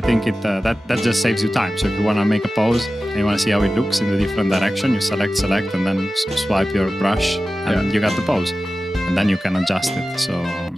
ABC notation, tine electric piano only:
X:1
M:12/8
L:1/16
Q:3/8=67
K:Gmix
V:1 name="Tine electric piano" clef=bass
G,,4 D,, z G,,6 G,,2 z4 D,,4 G,,2 | G,,4 D,, z G,,6 G,,2 z4 D,,4 G,,2 | F,,4 C, z F,,6 F,,2 z4 C,4 F,,2 |]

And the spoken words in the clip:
think it uh, that that just saves you time. So if you want to make a pose and you want to see how it looks in the different direction, you select, select, and then swipe your brush, and Yeah. you got the pose, and then you can adjust it. So